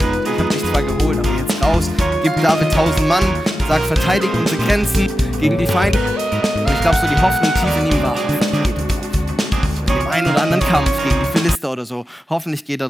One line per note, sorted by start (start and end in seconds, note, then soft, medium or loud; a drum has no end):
0.00 0.18 F1 medium
0.00 0.99 D#3 medium
0.00 1.95 G#3 medium
0.00 0.97 G#3 medium
0.00 0.14 B3 medium
0.00 0.99 B3 medium
0.00 0.14 D#4 medium
0.00 0.98 D#4 soft
0.00 3.92 F4 medium
0.00 0.98 F4 soft
0.00 0.14 G#4 medium
0.00 0.13 B4 medium
0.00 0.26 B4 medium
0.00 0.99 B4 medium
0.00 kick medium
0.00 closed hi-hat medium
0.13 muted clean electric guitar stroke soft
0.13 closed hi-hat soft
0.25 0.36 B3 medium
0.25 0.37 D#4 medium
0.25 0.37 G#4 medium
0.25 0.49 G#4 medium
0.25 0.37 B4 medium
0.25 closed hi-hat medium
0.38 0.47 F2 loud
0.38 0.49 B3 soft
0.38 0.49 D#4 soft
0.38 0.49 G#4 medium
0.38 0.48 B4 medium
0.38 closed hi-hat soft
0.50 1.21 G#4 medium
0.50 muted clean electric guitar stroke soft
0.50 muted fretless electric bass stroke soft
0.50 snare loud
0.63 0.72 F2 medium
0.63 0.73 B3 medium
0.63 0.73 D#4 medium
0.63 0.74 G#4 medium
0.63 0.74 B4 medium
0.63 closed hi-hat soft
0.74 muted clean electric guitar stroke soft
0.74 kick medium
0.74 closed hi-hat medium
0.88 0.96 F1 medium
0.88 muted clean electric guitar stroke soft
0.88 closed hi-hat medium
0.98 1.24 A#1 medium
0.98 1.98 D3 medium
0.98 1.96 G#3 medium
0.98 1.98 A#3 medium
0.98 1.96 D4 medium
0.98 1.97 F4 medium
0.98 1.07 G#4 medium
0.98 kick medium
0.98 closed hi-hat medium
1.07 2.00 A#4 medium
1.12 muted clean electric guitar stroke medium
1.12 closed hi-hat soft
1.24 1.42 G#1 medium
1.24 1.38 G#3 medium
1.24 1.38 D4 medium
1.24 1.37 F4 medium
1.24 1.37 A#4 medium
1.24 kick medium
1.24 closed hi-hat medium
1.38 muted clean electric guitar stroke soft
1.38 closed hi-hat soft
1.49 muted clean electric guitar stroke soft
1.49 snare loud
1.63 1.73 G#3 medium
1.63 1.73 D4 medium
1.63 1.74 F4 medium
1.63 1.74 A#4 medium
1.63 kick loud
1.63 closed hi-hat medium
1.73 1.91 E2 medium
1.73 muted clean electric guitar stroke soft
1.73 kick medium
1.73 open hi-hat medium
1.87 muted clean electric guitar stroke soft
1.87 closed hi-hat soft
1.97 2.16 D#2 loud
1.97 4.91 C#3 medium
1.97 3.94 D#3 medium
1.97 3.92 F#3 soft
1.97 3.94 F#3 medium
1.97 2.12 F#3 medium
1.97 2.13 C#4 medium
1.97 3.92 D#4 soft
1.97 3.92 F4 soft
1.97 2.12 F4 medium
1.97 2.11 A#4 medium
1.97 3.93 C#5 medium
1.97 2.23 C#5 medium
1.97 kick medium
1.97 closed hi-hat medium
2.12 muted clean electric guitar stroke soft
2.12 closed hi-hat soft
2.23 2.53 F5 medium
2.23 muted clean electric guitar stroke soft
2.23 closed hi-hat medium
2.36 2.44 D#3 medium
2.36 2.47 F#3 soft
2.36 2.47 C#4 soft
2.36 2.47 F4 soft
2.36 2.46 A#4 medium
2.36 snare soft
2.36 closed hi-hat soft
2.49 2.78 D#5 loud
2.49 muted clean electric guitar stroke soft
2.49 muted fretless electric bass stroke soft
2.49 snare loud
2.61 2.69 D#3 medium
2.61 muted clean electric guitar stroke soft
2.61 closed hi-hat soft
2.72 2.86 F#3 medium
2.72 2.86 C#4 medium
2.72 2.85 F4 medium
2.72 2.85 A#4 medium
2.72 kick medium
2.72 snare soft
2.72 closed hi-hat medium
2.77 2.99 C#5 medium
2.86 2.94 D#2 medium
2.86 2.96 F#3 soft
2.86 2.96 C#4 medium
2.86 2.96 F4 soft
2.86 2.95 A#4 medium
2.86 closed hi-hat medium
2.97 3.45 C#5 medium
2.97 muted clean electric guitar stroke soft
2.97 kick medium
2.97 closed hi-hat loud
3.10 3.21 F#3 medium
3.10 3.22 C#4 medium
3.10 3.23 F4 medium
3.10 3.23 C#5 medium
3.10 closed hi-hat soft
3.21 3.39 D#2 medium
3.21 3.33 F#3 medium
3.21 3.34 C#4 medium
3.21 3.34 F4 medium
3.21 3.34 A#4 medium
3.21 kick medium
3.21 closed hi-hat medium
3.35 muted clean electric guitar stroke soft
3.35 closed hi-hat soft
3.46 muted clean electric guitar stroke soft
3.46 snare loud
3.60 3.69 F#3 soft
3.60 3.70 C#4 medium
3.60 3.70 F4 medium
3.60 3.70 A#4 medium
3.60 kick medium
3.60 closed hi-hat medium
3.71 3.89 B1 medium
3.71 3.85 F#3 medium
3.71 3.85 C#4 medium
3.71 3.84 F4 medium
3.71 3.84 A#4 medium
3.71 3.98 A#4 medium
3.71 open hi-hat medium
3.85 muted clean electric guitar stroke soft
3.85 closed hi-hat medium
3.95 4.13 A#1 medium
3.95 4.94 A#2 medium
3.95 4.92 G#3 medium
3.95 4.10 G#3 medium
3.95 4.94 G#3 medium
3.95 4.94 A#3 medium
3.95 4.93 C4 soft
3.95 4.10 C#4 medium
3.95 4.93 C#4 medium
3.95 4.10 F4 medium
3.95 4.94 A#4 soft
3.95 4.22 C5 medium
3.95 4.09 C5 medium
3.95 kick loud
3.95 closed hi-hat medium
4.10 muted clean electric guitar stroke soft
4.10 closed hi-hat medium
4.21 4.32 G#3 medium
4.21 4.32 C#4 medium
4.21 4.32 F4 medium
4.21 4.47 G#4 medium
4.21 4.33 C5 medium
4.21 closed hi-hat medium
4.34 4.42 A#2 loud
4.34 4.44 G#3 soft
4.34 4.44 C#4 soft
4.34 4.44 F4 soft
4.34 4.43 C5 medium
4.34 closed hi-hat soft
4.45 5.19 G4 medium
4.45 muted fretless electric bass stroke soft
4.45 muted clean electric guitar stroke soft
4.45 snare loud
4.59 4.67 A#2 medium
4.59 4.70 G#3 medium
4.59 4.70 C#4 medium
4.59 4.71 F4 medium
4.59 4.71 C5 medium
4.59 closed hi-hat soft
4.70 muted clean electric guitar stroke soft
4.70 kick medium
4.70 snare soft
4.70 closed hi-hat medium
4.83 4.95 A#1 medium
4.83 muted clean electric guitar stroke soft
4.83 closed hi-hat medium
4.92 5.04 A1 medium
4.92 5.93 C#3 medium
4.92 5.90 G3 medium
4.92 5.92 A3 medium
4.92 5.91 B3 medium
4.92 5.92 B3 medium
4.92 5.91 C#4 medium
4.92 5.92 G4 medium
4.92 5.42 A4 medium
4.92 muted clean electric guitar stroke soft
4.92 kick medium
4.92 closed hi-hat loud
5.08 muted clean electric guitar stroke soft
5.08 closed hi-hat medium
5.19 5.33 B1 medium
5.19 kick medium
5.19 closed hi-hat medium
5.33 5.41 A1 medium
5.33 muted clean electric guitar stroke soft
5.33 closed hi-hat soft
5.43 5.53 A2 loud
5.43 5.67 A4 medium
5.43 5.67 C#5 medium
5.43 high tom medium
5.58 5.66 A1 medium
5.58 muted clean electric guitar stroke soft
5.68 5.83 A3 medium
5.68 5.83 C#4 medium
5.68 5.91 F#4 medium
5.68 5.83 G4 medium
5.68 6.15 A4 medium
5.68 5.82 B4 medium
5.68 mid tom medium
5.82 5.90 A1 medium
5.82 muted clean electric guitar stroke soft
5.82 floor tom medium
5.91 6.10 G#1 medium
5.91 7.89 B2 medium
5.91 6.08 F#3 medium
5.91 7.86 G#3 soft
5.91 9.84 G#3 medium
5.91 7.86 B3 soft
5.91 7.88 F#4 medium
5.91 7.89 A#4 medium
5.91 7.87 A#4 medium
5.91 6.19 B4 medium
5.91 kick medium
5.91 crash medium
5.95 6.08 B3 medium
5.95 6.07 D#4 medium
5.95 6.07 A#4 medium
6.07 muted clean electric guitar stroke soft
6.07 closed hi-hat soft
6.17 6.42 D#5 medium
6.17 muted clean electric guitar stroke soft
6.17 closed hi-hat medium
6.32 6.40 G#2 medium
6.32 6.42 F#3 soft
6.32 6.42 B3 medium
6.32 6.41 D#4 medium
6.32 6.41 A#4 medium
6.32 closed hi-hat soft
6.42 6.67 D#5 medium
6.42 muted clean electric guitar stroke soft
6.42 muted fretless electric bass stroke soft
6.42 snare loud
6.55 6.64 G#2 loud
6.55 muted clean electric guitar stroke medium
6.55 closed hi-hat soft
6.66 6.80 F#3 medium
6.66 6.80 B3 medium
6.66 6.80 D#4 medium
6.66 6.79 A#4 medium
6.66 6.92 F5 medium
6.66 kick medium
6.66 snare soft
6.66 closed hi-hat medium
6.80 6.88 G#1 medium
6.80 6.91 F#3 medium
6.80 6.91 B3 medium
6.80 6.90 D#4 medium
6.80 6.90 A#4 medium
6.80 closed hi-hat medium
6.91 7.10 G#1 medium
6.91 7.66 F#5 loud
6.91 muted clean electric guitar stroke soft
6.91 kick loud
6.91 closed hi-hat medium
7.05 7.15 F#3 medium
7.05 7.16 B3 medium
7.05 7.17 D#4 medium
7.05 7.17 B4 loud
7.05 closed hi-hat medium
7.16 7.34 B1 medium
7.16 7.28 F#3 medium
7.16 7.28 B3 medium
7.16 7.28 D#4 medium
7.16 7.29 A#4 medium
7.16 kick medium
7.16 closed hi-hat medium
7.30 muted clean electric guitar stroke soft
7.30 closed hi-hat medium
7.42 muted clean electric guitar stroke soft
7.42 snare loud
7.54 7.64 F#3 soft
7.54 7.65 B3 medium
7.54 7.64 D#4 medium
7.54 7.64 A#4 medium
7.54 kick medium
7.54 closed hi-hat medium
7.64 7.83 D#2 medium
7.64 7.80 F#3 loud
7.64 7.79 B3 medium
7.64 7.78 D#4 medium
7.64 7.77 A#4 medium
7.64 8.64 D5 medium
7.64 open hi-hat medium
7.79 muted clean electric guitar stroke soft
7.79 closed hi-hat medium
7.89 8.08 D2 loud
7.89 9.87 C3 medium
7.89 8.04 F#3 medium
7.89 9.84 G#3 medium
7.89 8.03 C4 medium
7.89 9.84 D4 medium
7.89 8.03 D4 medium
7.89 9.87 D4 medium
7.89 9.84 F#4 medium
7.89 9.87 F#4 medium
7.89 8.02 G#4 medium
7.89 9.85 C5 medium
7.89 kick medium
7.89 closed hi-hat medium
8.03 muted clean electric guitar stroke soft
8.03 closed hi-hat soft
8.15 8.26 F#3 medium
8.15 8.26 C4 medium
8.15 8.27 D4 medium
8.15 8.26 G#4 medium
8.15 closed hi-hat medium
8.27 8.37 D3 medium
8.27 8.38 F#3 soft
8.27 8.38 C4 soft
8.27 8.38 D4 soft
8.27 8.37 G#4 medium
8.27 closed hi-hat soft
8.39 muted clean electric guitar stroke soft
8.39 muted fretless electric bass stroke soft
8.39 snare loud
8.53 8.61 D3 medium
8.53 8.64 F#3 medium
8.53 8.64 C4 medium
8.53 8.65 D4 medium
8.53 8.65 G#4 medium
8.53 closed hi-hat soft
8.65 muted clean electric guitar stroke soft
8.65 kick medium
8.65 closed hi-hat medium
8.77 8.85 D2 medium
8.77 muted clean electric guitar stroke soft
8.77 closed hi-hat medium
8.90 muted clean electric guitar stroke soft
8.90 kick medium
8.90 closed hi-hat medium
9.03 muted clean electric guitar stroke soft
9.03 closed hi-hat medium
9.13 9.31 D2 medium
9.13 kick medium
9.13 closed hi-hat medium
9.27 muted clean electric guitar stroke medium
9.27 closed hi-hat soft
9.39 muted clean electric guitar stroke soft
9.39 snare loud
9.52 9.63 F#3 medium
9.52 9.64 C4 medium
9.52 9.64 D4 medium
9.52 9.64 G#4 medium
9.52 kick medium
9.52 closed hi-hat medium
9.63 9.88 D2 medium
9.63 muted clean electric guitar stroke soft
9.63 kick medium
9.63 open hi-hat medium
9.76 muted clean electric guitar stroke soft
9.76 closed hi-hat medium
9.87 10.05 C#2 loud
9.87 11.55 C#3 medium
9.87 11.55 D#3 medium
9.87 11.55 F3 medium
9.87 10.02 F3 medium
9.87 10.02 C4 medium
9.87 11.55 C#4 soft
9.87 11.55 C#4 medium
9.87 11.55 D#4 soft
9.87 10.01 D#4 medium
9.87 11.55 F4 medium
9.87 10.00 G#4 medium
9.87 10.13 C#5 medium
9.87 11.55 C#5 medium
9.87 kick loud
9.87 closed hi-hat medium
10.01 muted clean electric guitar stroke soft
10.01 closed hi-hat soft
10.11 10.38 F5 medium
10.11 muted clean electric guitar stroke soft
10.11 closed hi-hat medium
10.25 10.34 C#3 medium
10.25 10.37 F3 soft
10.25 10.36 C4 soft
10.25 10.36 D#4 soft
10.25 10.36 G#4 medium
10.25 snare soft
10.25 closed hi-hat soft
10.36 10.62 D#5 loud
10.36 muted fretless electric bass stroke soft
10.36 snare loud
10.50 10.58 C#3 medium
10.50 muted clean electric guitar stroke soft
10.50 closed hi-hat soft
10.60 10.76 F3 medium
10.60 10.75 C4 medium
10.60 10.74 D#4 medium
10.60 10.73 G#4 medium
10.60 10.85 C#5 medium
10.60 kick medium
10.60 closed hi-hat medium
10.75 10.83 C#2 medium
10.75 10.84 F3 soft
10.75 10.85 C4 medium
10.75 10.85 D#4 medium
10.75 10.84 G#4 medium
10.75 closed hi-hat medium
10.86 11.32 C#5 medium
10.86 muted clean electric guitar stroke soft
10.86 kick medium
10.86 closed hi-hat loud
10.98 11.09 F3 medium
10.98 11.09 C4 medium
10.98 11.10 D#4 medium
10.98 11.11 A#4 medium
10.98 closed hi-hat medium
11.10 11.28 C#2 medium
11.10 11.22 F3 medium
11.10 11.22 C4 medium
11.10 11.22 D#4 medium
11.10 11.22 G#4 medium
11.10 kick medium
11.10 closed hi-hat medium
11.24 muted clean electric guitar stroke soft
11.24 closed hi-hat soft
11.34 muted clean electric guitar stroke soft
11.34 snare loud
11.48 11.55 F3 medium
11.48 11.55 C4 medium
11.48 11.55 D#4 medium
11.48 11.55 G#4 medium
11.48 kick loud
11.48 closed hi-hat medium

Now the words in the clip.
So, ich habe dich zwar geholt, aber jetzt raus, gib David tausend Mann, sagt, verteidige unsere Grenzen gegen die Feinde. Und ich glaube, so die Hoffnung tief in ihm war, hoffentlich geht er drauf. So in dem einen oder anderen Kampf gegen die Philister oder so, hoffentlich geht er